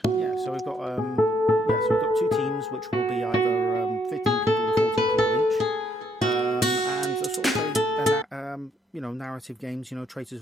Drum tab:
CC |----------------|----------------|----------------|----------------|
HH |----------------|----------------|----------------|----------------|
CP |----------------|----------------|----------------|----------------|
SD |----------------|----------------|----------------|----------------|

CC |x---------------|
HH |x---x-xxx--x--x-|
CP |--------x-------|
SD |--------o-------|